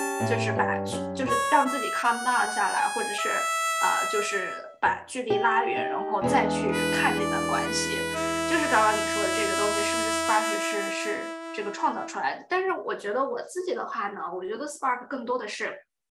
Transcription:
0.00 1.25 C#4 medium
0.00 1.25 G4 medium
0.00 0.52 A5 loud
0.20 0.56 A2 medium
0.55 0.92 G2 medium
0.92 1.27 F#2 medium
1.27 1.87 E2 medium
1.27 1.65 C#5 loud
1.66 2.02 E5 medium
2.04 2.82 F#5 medium
2.80 3.18 G#5 medium
3.19 4.82 E5 loud
4.85 5.66 F2 medium
5.30 6.17 G4 medium
5.77 6.17 D#4 medium
6.21 10.27 E2 medium
6.21 10.29 E3 medium
6.26 10.31 G#3 medium
6.26 10.33 D4 medium
6.30 10.35 G#4 medium
6.72 7.21 B4 loud
7.19 7.68 D5 medium
7.67 8.17 B4 loud
8.15 12.17 E4 loud

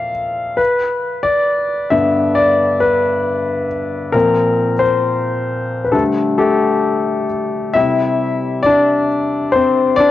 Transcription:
0.00 0.55 A#2 soft
0.00 0.55 F3 soft
0.00 0.56 C4 soft
0.00 0.61 E5 medium
0.00 0.61 F5 medium
0.57 1.26 B4 medium
1.23 1.93 D5 medium
1.90 4.10 G2 soft
1.90 4.10 D3 soft
1.90 4.11 B3 soft
1.90 2.33 E5 medium
2.35 2.82 D5 medium
2.80 3.66 B4 medium
4.13 4.74 A#2 soft
4.13 4.74 F3 soft
4.13 4.74 C4 soft
4.13 4.83 A#4 medium
4.79 5.89 C5 medium
5.85 5.93 B4 medium
5.92 7.26 D3 soft
5.92 7.26 G3 soft
5.92 6.39 A3 soft
5.92 6.02 A4 medium
6.38 7.72 A3 medium
6.38 7.26 G4 medium
6.38 7.79 A4 medium
7.73 9.06 C3 soft
7.73 9.06 G3 soft
7.73 8.62 E4 medium
7.73 8.67 E5 medium
8.63 9.51 D4 medium
8.63 9.56 D5 medium
9.52 9.96 C4 medium
9.52 9.99 C5 medium
9.96 10.10 D4 medium
9.96 10.10 D5 medium

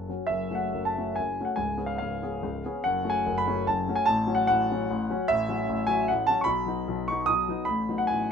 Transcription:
0.09 0.28 F#3 soft
0.09 0.28 C#4 soft
0.09 0.29 F#4 soft
0.27 0.50 F#1 medium
0.27 0.50 F#2 medium
0.27 0.57 E5 medium
0.51 0.71 A3 soft
0.51 0.71 C#4 soft
0.51 0.72 F#4 soft
0.55 0.87 F#5 medium
0.73 0.96 F#1 medium
0.73 0.95 F#2 soft
0.85 1.16 A5 medium
0.98 1.16 A3 soft
0.98 1.17 C#4 soft
0.98 1.17 F#4 soft
1.16 1.38 F#1 soft
1.16 1.38 F#2 soft
1.16 1.47 G#5 medium
1.40 1.57 A3 soft
1.40 1.57 C#4 soft
1.40 1.58 F#4 soft
1.45 1.56 F#5 medium
1.56 1.77 C#1 medium
1.56 1.77 C#2 medium
1.56 1.88 G#5 medium
1.77 1.97 B3 soft
1.77 1.97 C#4 soft
1.77 1.97 G#4 soft
1.86 1.97 F5 medium
1.98 2.22 C#1 medium
1.98 2.22 C#2 medium
1.98 2.82 F5 medium
2.22 2.41 B3 soft
2.22 2.41 C#4 soft
2.22 2.41 G#4 soft
2.42 2.62 C#1 medium
2.42 2.63 C#2 medium
2.65 2.82 B3 soft
2.65 2.82 C#4 soft
2.65 2.82 G#4 medium
2.84 3.03 F#1 medium
2.84 3.04 F#2 medium
2.84 3.10 F#5 loud
3.04 3.22 A3 soft
3.04 3.23 C#4 soft
3.04 3.23 F#4 medium
3.10 3.39 G#5 loud
3.26 3.46 F#1 medium
3.26 3.46 F#2 medium
3.38 3.66 B5 loud
3.47 3.66 A3 soft
3.47 3.65 C#4 medium
3.47 3.66 F#4 medium
3.67 3.87 F#1 medium
3.67 3.87 F#2 medium
3.67 3.96 A5 medium
3.88 4.05 A3 medium
3.88 4.05 C#4 medium
3.88 4.06 F#4 medium
3.96 4.06 G#5 loud
4.06 4.26 A1 medium
4.06 4.26 A2 medium
4.06 4.36 A5 loud
4.27 4.45 F#3 medium
4.27 4.46 C#4 medium
4.27 4.46 F#4 medium
4.35 4.46 F#5 loud
4.47 4.69 A1 medium
4.47 4.68 A2 medium
4.47 5.29 F#5 loud
4.71 4.88 F#3 medium
4.71 4.89 C#4 medium
4.71 4.89 F#4 medium
4.90 5.09 A1 medium
4.90 5.09 A2 medium
5.10 5.27 F#3 medium
5.10 5.28 C#4 medium
5.10 5.28 F#4 medium
5.28 5.48 A1 medium
5.28 5.48 A2 medium
5.28 5.90 E5 loud
5.49 5.67 F#3 medium
5.49 5.67 C#4 medium
5.49 5.68 F#4 medium
5.69 5.90 A1 medium
5.69 5.89 A2 medium
5.87 6.07 F#3 medium
5.87 6.08 C#4 medium
5.87 6.08 F#4 medium
5.87 6.08 G#5 loud
6.08 6.29 A1 medium
6.08 6.29 A2 medium
6.08 6.28 F#5 medium
6.27 6.46 F#3 medium
6.27 6.46 C#4 medium
6.27 6.46 F#4 medium
6.27 6.40 A5 loud
6.41 7.08 B5 loud
6.41 6.48 C#6 medium
6.46 6.66 B1 medium
6.46 6.66 B2 medium
6.66 6.85 F#3 soft
6.66 6.86 B3 medium
6.66 6.86 D#4 medium
6.88 7.09 B1 medium
6.88 7.09 B2 medium
7.08 7.29 F#3 medium
7.08 7.29 B3 medium
7.08 7.29 D#4 medium
7.08 7.29 C#6 loud
7.26 7.48 B1 medium
7.26 7.49 B2 medium
7.26 7.67 D#6 loud
7.48 7.66 F#3 soft
7.48 7.67 B3 medium
7.48 7.67 D#4 medium
7.65 7.88 A1 medium
7.65 7.88 A2 medium
7.65 7.97 B5 loud
7.89 8.08 F#3 soft
7.89 8.08 B3 soft
7.89 8.09 D#4 soft
7.98 8.10 F#5 medium
8.07 8.31 A1 medium
8.07 8.31 A2 medium
8.07 8.31 G#5 loud

